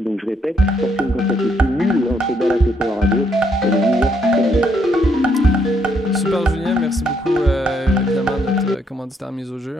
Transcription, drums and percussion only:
0, 0, Header, 1, 2, 480
1, 0, Start_track
1, 0, Tempo, 404858
1, 697, Time_signature, 12, 3, 24, 8
1, 10382, End_track
2, 0, Start_track
2, 0, Title_t, "Calabash"
2, 691, Note_on_c, 9, 36, 59
2, 810, Note_off_c, 9, 36, 0
2, 811, Note_on_c, 9, 38, 48
2, 930, Note_off_c, 9, 38, 0
2, 1173, Note_on_c, 9, 38, 53
2, 1291, Note_off_c, 9, 38, 0
2, 1291, Note_on_c, 9, 36, 40
2, 1410, Note_off_c, 9, 36, 0
2, 1411, Note_on_c, 9, 38, 18
2, 1530, Note_off_c, 9, 38, 0
2, 1536, Note_on_c, 9, 38, 43
2, 1654, Note_off_c, 9, 38, 0
2, 1655, Note_on_c, 9, 38, 18
2, 1773, Note_off_c, 9, 38, 0
2, 1777, Note_on_c, 9, 38, 18
2, 1894, Note_off_c, 9, 38, 0
2, 1894, Note_on_c, 9, 36, 58
2, 1894, Note_on_c, 9, 38, 61
2, 2012, Note_off_c, 9, 36, 0
2, 2012, Note_off_c, 9, 38, 0
2, 2133, Note_on_c, 9, 38, 18
2, 2252, Note_off_c, 9, 38, 0
2, 2256, Note_on_c, 9, 38, 44
2, 2375, Note_off_c, 9, 38, 0
2, 2491, Note_on_c, 9, 36, 46
2, 2609, Note_off_c, 9, 36, 0
2, 2614, Note_on_c, 9, 38, 57
2, 2733, Note_off_c, 9, 38, 0
2, 2847, Note_on_c, 9, 38, 17
2, 2966, Note_off_c, 9, 38, 0
2, 2968, Note_on_c, 9, 38, 46
2, 3087, Note_off_c, 9, 38, 0
2, 3088, Note_on_c, 9, 36, 54
2, 3206, Note_off_c, 9, 36, 0
2, 3335, Note_on_c, 9, 38, 52
2, 3454, Note_off_c, 9, 38, 0
2, 3580, Note_on_c, 9, 36, 57
2, 3698, Note_off_c, 9, 36, 0
2, 3698, Note_on_c, 9, 38, 47
2, 3817, Note_off_c, 9, 38, 0
2, 4057, Note_on_c, 9, 38, 60
2, 4170, Note_on_c, 9, 36, 39
2, 4175, Note_off_c, 9, 38, 0
2, 4288, Note_off_c, 9, 36, 0
2, 4298, Note_on_c, 9, 38, 17
2, 4413, Note_off_c, 9, 38, 0
2, 4413, Note_on_c, 9, 38, 45
2, 4531, Note_off_c, 9, 38, 0
2, 4541, Note_on_c, 9, 38, 17
2, 4656, Note_off_c, 9, 38, 0
2, 4656, Note_on_c, 9, 38, 20
2, 4769, Note_off_c, 9, 38, 0
2, 4769, Note_on_c, 9, 36, 55
2, 4769, Note_on_c, 9, 38, 58
2, 4888, Note_off_c, 9, 36, 0
2, 4888, Note_off_c, 9, 38, 0
2, 5017, Note_on_c, 9, 38, 17
2, 5132, Note_off_c, 9, 38, 0
2, 5132, Note_on_c, 9, 38, 45
2, 5250, Note_off_c, 9, 38, 0
2, 5373, Note_on_c, 9, 36, 49
2, 5490, Note_on_c, 9, 38, 60
2, 5491, Note_off_c, 9, 36, 0
2, 5609, Note_off_c, 9, 38, 0
2, 5737, Note_on_c, 9, 38, 21
2, 5854, Note_off_c, 9, 38, 0
2, 5854, Note_on_c, 9, 38, 45
2, 5967, Note_on_c, 9, 36, 60
2, 5972, Note_off_c, 9, 38, 0
2, 6085, Note_off_c, 9, 36, 0
2, 6217, Note_on_c, 9, 38, 60
2, 6335, Note_off_c, 9, 38, 0
2, 6455, Note_on_c, 9, 36, 66
2, 6573, Note_off_c, 9, 36, 0
2, 6574, Note_on_c, 9, 38, 54
2, 6693, Note_off_c, 9, 38, 0
2, 6931, Note_on_c, 9, 38, 62
2, 7049, Note_off_c, 9, 38, 0
2, 7057, Note_on_c, 9, 36, 46
2, 7175, Note_off_c, 9, 36, 0
2, 7175, Note_on_c, 9, 38, 19
2, 7294, Note_off_c, 9, 38, 0
2, 7294, Note_on_c, 9, 38, 46
2, 7413, Note_off_c, 9, 38, 0
2, 7418, Note_on_c, 9, 38, 19
2, 7535, Note_off_c, 9, 38, 0
2, 7535, Note_on_c, 9, 38, 20
2, 7653, Note_off_c, 9, 38, 0
2, 7660, Note_on_c, 9, 36, 68
2, 7660, Note_on_c, 9, 38, 61
2, 7778, Note_off_c, 9, 36, 0
2, 7778, Note_off_c, 9, 38, 0
2, 7899, Note_on_c, 9, 38, 18
2, 8018, Note_off_c, 9, 38, 0
2, 8021, Note_on_c, 9, 38, 45
2, 8140, Note_off_c, 9, 38, 0
2, 8256, Note_on_c, 9, 36, 50
2, 8372, Note_on_c, 9, 38, 54
2, 8375, Note_off_c, 9, 36, 0
2, 8490, Note_off_c, 9, 38, 0
2, 8614, Note_on_c, 9, 38, 17
2, 8731, Note_off_c, 9, 38, 0
2, 8731, Note_on_c, 9, 38, 44
2, 8847, Note_on_c, 9, 36, 55
2, 8849, Note_off_c, 9, 38, 0
2, 8965, Note_off_c, 9, 36, 0
2, 9085, Note_on_c, 9, 38, 53
2, 9204, Note_off_c, 9, 38, 0
2, 9328, Note_on_c, 9, 36, 62
2, 9447, Note_off_c, 9, 36, 0
2, 9448, Note_on_c, 9, 38, 48
2, 9566, Note_off_c, 9, 38, 0
2, 9573, Note_on_c, 9, 38, 19
2, 9692, Note_off_c, 9, 38, 0
2, 9810, Note_on_c, 9, 38, 58
2, 9929, Note_off_c, 9, 38, 0
2, 9931, Note_on_c, 9, 36, 41
2, 10046, Note_on_c, 9, 38, 17
2, 10049, Note_off_c, 9, 36, 0
2, 10165, Note_off_c, 9, 38, 0
2, 10169, Note_on_c, 9, 38, 42
2, 10287, Note_off_c, 9, 38, 0
2, 10382, End_track
0, 0, End_of_file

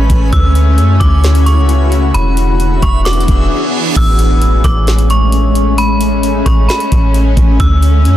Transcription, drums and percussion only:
0, 0, Header, 1, 2, 480
1, 0, Start_track
1, 0, Key_signature, 3, "major"
1, 0, Tempo, 454545
1, 345, Time_signature, 4, 2, 24, 8
1, 8624, End_track
2, 0, Start_track
2, 0, Title_t, "Drums"
2, 103, Note_on_c, 9, 36, 105
2, 105, Note_on_c, 9, 42, 73
2, 209, Note_off_c, 9, 36, 0
2, 211, Note_off_c, 9, 42, 0
2, 344, Note_on_c, 9, 36, 116
2, 344, Note_on_c, 9, 42, 77
2, 450, Note_off_c, 9, 36, 0
2, 450, Note_off_c, 9, 42, 0
2, 584, Note_on_c, 9, 42, 88
2, 689, Note_off_c, 9, 42, 0
2, 823, Note_on_c, 9, 42, 76
2, 929, Note_off_c, 9, 42, 0
2, 1063, Note_on_c, 9, 36, 85
2, 1065, Note_on_c, 9, 42, 68
2, 1168, Note_off_c, 9, 36, 0
2, 1170, Note_off_c, 9, 42, 0
2, 1306, Note_on_c, 9, 42, 47
2, 1314, Note_on_c, 9, 38, 103
2, 1411, Note_off_c, 9, 42, 0
2, 1419, Note_off_c, 9, 38, 0
2, 1425, Note_on_c, 9, 42, 75
2, 1531, Note_off_c, 9, 42, 0
2, 1547, Note_on_c, 9, 42, 73
2, 1653, Note_off_c, 9, 42, 0
2, 1784, Note_on_c, 9, 42, 71
2, 1890, Note_off_c, 9, 42, 0
2, 2026, Note_on_c, 9, 42, 73
2, 2132, Note_off_c, 9, 42, 0
2, 2265, Note_on_c, 9, 42, 76
2, 2371, Note_off_c, 9, 42, 0
2, 2503, Note_on_c, 9, 42, 87
2, 2609, Note_off_c, 9, 42, 0
2, 2744, Note_on_c, 9, 42, 78
2, 2849, Note_off_c, 9, 42, 0
2, 2982, Note_on_c, 9, 36, 86
2, 2984, Note_on_c, 9, 42, 66
2, 3088, Note_off_c, 9, 36, 0
2, 3090, Note_off_c, 9, 42, 0
2, 3225, Note_on_c, 9, 42, 46
2, 3233, Note_on_c, 9, 38, 104
2, 3304, Note_off_c, 9, 42, 0
2, 3304, Note_on_c, 9, 42, 62
2, 3338, Note_off_c, 9, 38, 0
2, 3384, Note_off_c, 9, 42, 0
2, 3384, Note_on_c, 9, 42, 76
2, 3466, Note_off_c, 9, 42, 0
2, 3466, Note_on_c, 9, 42, 73
2, 3467, Note_on_c, 9, 36, 86
2, 3571, Note_off_c, 9, 42, 0
2, 3572, Note_off_c, 9, 36, 0
2, 4184, Note_on_c, 9, 36, 113
2, 4185, Note_on_c, 9, 42, 82
2, 4185, Note_on_c, 9, 49, 104
2, 4290, Note_off_c, 9, 36, 0
2, 4290, Note_off_c, 9, 42, 0
2, 4290, Note_off_c, 9, 49, 0
2, 4423, Note_on_c, 9, 42, 90
2, 4528, Note_off_c, 9, 42, 0
2, 4663, Note_on_c, 9, 42, 80
2, 4768, Note_off_c, 9, 42, 0
2, 4902, Note_on_c, 9, 36, 86
2, 4904, Note_on_c, 9, 42, 72
2, 4913, Note_on_c, 9, 37, 93
2, 5008, Note_off_c, 9, 36, 0
2, 5010, Note_off_c, 9, 42, 0
2, 5019, Note_off_c, 9, 37, 0
2, 5145, Note_on_c, 9, 42, 46
2, 5153, Note_on_c, 9, 38, 107
2, 5250, Note_off_c, 9, 42, 0
2, 5258, Note_off_c, 9, 38, 0
2, 5264, Note_on_c, 9, 42, 76
2, 5370, Note_off_c, 9, 42, 0
2, 5386, Note_on_c, 9, 42, 76
2, 5491, Note_off_c, 9, 42, 0
2, 5622, Note_on_c, 9, 42, 74
2, 5728, Note_off_c, 9, 42, 0
2, 5865, Note_on_c, 9, 42, 74
2, 5971, Note_off_c, 9, 42, 0
2, 6104, Note_on_c, 9, 42, 78
2, 6210, Note_off_c, 9, 42, 0
2, 6342, Note_on_c, 9, 42, 91
2, 6448, Note_off_c, 9, 42, 0
2, 6582, Note_on_c, 9, 42, 80
2, 6688, Note_off_c, 9, 42, 0
2, 6822, Note_on_c, 9, 36, 89
2, 6824, Note_on_c, 9, 42, 72
2, 6833, Note_on_c, 9, 37, 93
2, 6928, Note_off_c, 9, 36, 0
2, 6930, Note_off_c, 9, 42, 0
2, 6939, Note_off_c, 9, 37, 0
2, 7066, Note_on_c, 9, 42, 46
2, 7074, Note_on_c, 9, 38, 107
2, 7171, Note_off_c, 9, 42, 0
2, 7180, Note_off_c, 9, 38, 0
2, 7184, Note_on_c, 9, 42, 75
2, 7290, Note_off_c, 9, 42, 0
2, 7306, Note_on_c, 9, 42, 76
2, 7307, Note_on_c, 9, 36, 93
2, 7412, Note_off_c, 9, 36, 0
2, 7412, Note_off_c, 9, 42, 0
2, 7544, Note_on_c, 9, 42, 73
2, 7649, Note_off_c, 9, 42, 0
2, 7783, Note_on_c, 9, 36, 107
2, 7784, Note_on_c, 9, 42, 76
2, 7889, Note_off_c, 9, 36, 0
2, 7890, Note_off_c, 9, 42, 0
2, 8024, Note_on_c, 9, 36, 119
2, 8024, Note_on_c, 9, 42, 80
2, 8130, Note_off_c, 9, 36, 0
2, 8130, Note_off_c, 9, 42, 0
2, 8263, Note_on_c, 9, 42, 92
2, 8369, Note_off_c, 9, 42, 0
2, 8503, Note_on_c, 9, 42, 81
2, 8609, Note_off_c, 9, 42, 0
2, 8624, End_track
0, 0, End_of_file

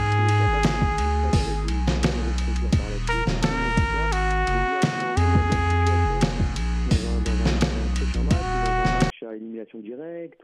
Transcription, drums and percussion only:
0, 0, Header, 1, 2, 480
1, 0, Start_track
1, 0, Key_signature, -6, "minor"
1, 0, Tempo, 697674
1, 1874, Time_signature, 4, 2, 24, 8
1, 6262, End_track
2, 0, Start_track
2, 0, Title_t, "Drums"
2, 82, Note_on_c, 9, 51, 39
2, 151, Note_off_c, 9, 51, 0
2, 196, Note_on_c, 9, 51, 64
2, 265, Note_off_c, 9, 51, 0
2, 436, Note_on_c, 9, 51, 85
2, 444, Note_on_c, 9, 38, 116
2, 505, Note_off_c, 9, 51, 0
2, 513, Note_off_c, 9, 38, 0
2, 559, Note_on_c, 9, 36, 97
2, 628, Note_off_c, 9, 36, 0
2, 676, Note_on_c, 9, 51, 66
2, 745, Note_off_c, 9, 51, 0
2, 914, Note_on_c, 9, 36, 96
2, 914, Note_on_c, 9, 46, 73
2, 983, Note_off_c, 9, 36, 0
2, 983, Note_off_c, 9, 46, 0
2, 1158, Note_on_c, 9, 51, 63
2, 1226, Note_off_c, 9, 51, 0
2, 1290, Note_on_c, 9, 38, 45
2, 1359, Note_off_c, 9, 38, 0
2, 1397, Note_on_c, 9, 51, 85
2, 1405, Note_on_c, 9, 38, 102
2, 1465, Note_off_c, 9, 51, 0
2, 1474, Note_off_c, 9, 38, 0
2, 1638, Note_on_c, 9, 51, 64
2, 1707, Note_off_c, 9, 51, 0
2, 1761, Note_on_c, 9, 51, 43
2, 1830, Note_off_c, 9, 51, 0
2, 1875, Note_on_c, 9, 36, 95
2, 1875, Note_on_c, 9, 51, 80
2, 1943, Note_off_c, 9, 36, 0
2, 1944, Note_off_c, 9, 51, 0
2, 2115, Note_on_c, 9, 51, 63
2, 2184, Note_off_c, 9, 51, 0
2, 2250, Note_on_c, 9, 38, 36
2, 2319, Note_off_c, 9, 38, 0
2, 2357, Note_on_c, 9, 51, 86
2, 2365, Note_on_c, 9, 38, 108
2, 2425, Note_off_c, 9, 51, 0
2, 2434, Note_off_c, 9, 38, 0
2, 2595, Note_on_c, 9, 36, 97
2, 2596, Note_on_c, 9, 51, 67
2, 2664, Note_off_c, 9, 36, 0
2, 2665, Note_off_c, 9, 51, 0
2, 2837, Note_on_c, 9, 51, 86
2, 2906, Note_off_c, 9, 51, 0
2, 2963, Note_on_c, 9, 51, 39
2, 3031, Note_off_c, 9, 51, 0
2, 3077, Note_on_c, 9, 51, 61
2, 3146, Note_off_c, 9, 51, 0
2, 3315, Note_on_c, 9, 51, 87
2, 3324, Note_on_c, 9, 38, 101
2, 3384, Note_off_c, 9, 51, 0
2, 3392, Note_off_c, 9, 38, 0
2, 3442, Note_on_c, 9, 51, 41
2, 3510, Note_off_c, 9, 51, 0
2, 3557, Note_on_c, 9, 51, 64
2, 3626, Note_off_c, 9, 51, 0
2, 3680, Note_on_c, 9, 36, 92
2, 3749, Note_off_c, 9, 36, 0
2, 3796, Note_on_c, 9, 36, 95
2, 3797, Note_on_c, 9, 51, 74
2, 3864, Note_off_c, 9, 36, 0
2, 3866, Note_off_c, 9, 51, 0
2, 3923, Note_on_c, 9, 51, 39
2, 3992, Note_off_c, 9, 51, 0
2, 4036, Note_on_c, 9, 51, 65
2, 4105, Note_off_c, 9, 51, 0
2, 4274, Note_on_c, 9, 51, 83
2, 4282, Note_on_c, 9, 38, 108
2, 4343, Note_off_c, 9, 51, 0
2, 4351, Note_off_c, 9, 38, 0
2, 4399, Note_on_c, 9, 36, 94
2, 4468, Note_off_c, 9, 36, 0
2, 4514, Note_on_c, 9, 51, 72
2, 4583, Note_off_c, 9, 51, 0
2, 4754, Note_on_c, 9, 36, 94
2, 4754, Note_on_c, 9, 46, 72
2, 4822, Note_off_c, 9, 46, 0
2, 4823, Note_off_c, 9, 36, 0
2, 4994, Note_on_c, 9, 51, 65
2, 5063, Note_off_c, 9, 51, 0
2, 5129, Note_on_c, 9, 38, 42
2, 5197, Note_off_c, 9, 38, 0
2, 5235, Note_on_c, 9, 51, 80
2, 5243, Note_on_c, 9, 38, 114
2, 5304, Note_off_c, 9, 51, 0
2, 5312, Note_off_c, 9, 38, 0
2, 5475, Note_on_c, 9, 51, 65
2, 5544, Note_off_c, 9, 51, 0
2, 5600, Note_on_c, 9, 51, 42
2, 5668, Note_off_c, 9, 51, 0
2, 5714, Note_on_c, 9, 36, 99
2, 5715, Note_on_c, 9, 51, 81
2, 5783, Note_off_c, 9, 36, 0
2, 5783, Note_off_c, 9, 51, 0
2, 5955, Note_on_c, 9, 51, 58
2, 6024, Note_off_c, 9, 51, 0
2, 6087, Note_on_c, 9, 38, 34
2, 6156, Note_off_c, 9, 38, 0
2, 6195, Note_on_c, 9, 51, 81
2, 6203, Note_on_c, 9, 38, 110
2, 6262, Note_off_c, 9, 38, 0
2, 6262, Note_off_c, 9, 51, 0
2, 6262, End_track
0, 0, End_of_file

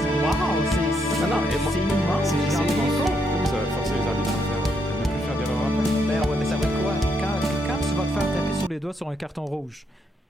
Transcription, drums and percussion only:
0, 0, Header, 1, 2, 480
1, 0, Start_track
1, 0, Tempo, 788436
1, 1152, Time_signature, 4, 2, 24, 8
1, 5276, End_track
2, 0, Start_track
2, 0, Title_t, "Drums"
2, 196, Note_on_c, 9, 51, 87
2, 198, Note_on_c, 9, 36, 80
2, 257, Note_off_c, 9, 51, 0
2, 259, Note_off_c, 9, 36, 0
2, 437, Note_on_c, 9, 36, 97
2, 441, Note_on_c, 9, 51, 56
2, 498, Note_off_c, 9, 36, 0
2, 502, Note_off_c, 9, 51, 0
2, 674, Note_on_c, 9, 51, 61
2, 687, Note_on_c, 9, 38, 96
2, 735, Note_off_c, 9, 51, 0
2, 748, Note_off_c, 9, 38, 0
2, 920, Note_on_c, 9, 51, 68
2, 922, Note_on_c, 9, 38, 36
2, 980, Note_off_c, 9, 51, 0
2, 983, Note_off_c, 9, 38, 0
2, 1154, Note_on_c, 9, 51, 67
2, 1215, Note_off_c, 9, 51, 0
2, 1395, Note_on_c, 9, 51, 68
2, 1455, Note_off_c, 9, 51, 0
2, 1634, Note_on_c, 9, 51, 85
2, 1638, Note_on_c, 9, 38, 115
2, 1695, Note_off_c, 9, 51, 0
2, 1699, Note_off_c, 9, 38, 0
2, 1870, Note_on_c, 9, 36, 85
2, 1871, Note_on_c, 9, 51, 59
2, 1931, Note_off_c, 9, 36, 0
2, 1932, Note_off_c, 9, 51, 0
2, 2106, Note_on_c, 9, 51, 80
2, 2107, Note_on_c, 9, 36, 82
2, 2166, Note_off_c, 9, 51, 0
2, 2168, Note_off_c, 9, 36, 0
2, 2351, Note_on_c, 9, 51, 55
2, 2412, Note_off_c, 9, 51, 0
2, 2586, Note_on_c, 9, 51, 63
2, 2599, Note_on_c, 9, 38, 98
2, 2647, Note_off_c, 9, 51, 0
2, 2660, Note_off_c, 9, 38, 0
2, 2833, Note_on_c, 9, 36, 89
2, 2834, Note_on_c, 9, 51, 65
2, 2837, Note_on_c, 9, 38, 36
2, 2894, Note_off_c, 9, 36, 0
2, 2895, Note_off_c, 9, 51, 0
2, 2898, Note_off_c, 9, 38, 0
2, 3074, Note_on_c, 9, 36, 105
2, 3076, Note_on_c, 9, 51, 66
2, 3135, Note_off_c, 9, 36, 0
2, 3137, Note_off_c, 9, 51, 0
2, 3321, Note_on_c, 9, 51, 69
2, 3382, Note_off_c, 9, 51, 0
2, 3562, Note_on_c, 9, 51, 88
2, 3566, Note_on_c, 9, 38, 116
2, 3623, Note_off_c, 9, 51, 0
2, 3627, Note_off_c, 9, 38, 0
2, 3796, Note_on_c, 9, 51, 58
2, 3798, Note_on_c, 9, 36, 92
2, 3857, Note_off_c, 9, 51, 0
2, 3859, Note_off_c, 9, 36, 0
2, 4033, Note_on_c, 9, 51, 80
2, 4036, Note_on_c, 9, 36, 87
2, 4094, Note_off_c, 9, 51, 0
2, 4097, Note_off_c, 9, 36, 0
2, 4276, Note_on_c, 9, 36, 99
2, 4280, Note_on_c, 9, 51, 52
2, 4337, Note_off_c, 9, 36, 0
2, 4341, Note_off_c, 9, 51, 0
2, 4514, Note_on_c, 9, 51, 62
2, 4527, Note_on_c, 9, 38, 99
2, 4575, Note_off_c, 9, 51, 0
2, 4588, Note_off_c, 9, 38, 0
2, 4764, Note_on_c, 9, 51, 70
2, 4825, Note_off_c, 9, 51, 0
2, 4995, Note_on_c, 9, 51, 71
2, 5056, Note_off_c, 9, 51, 0
2, 5237, Note_on_c, 9, 51, 70
2, 5276, Note_off_c, 9, 51, 0
2, 5276, End_track
0, 0, End_of_file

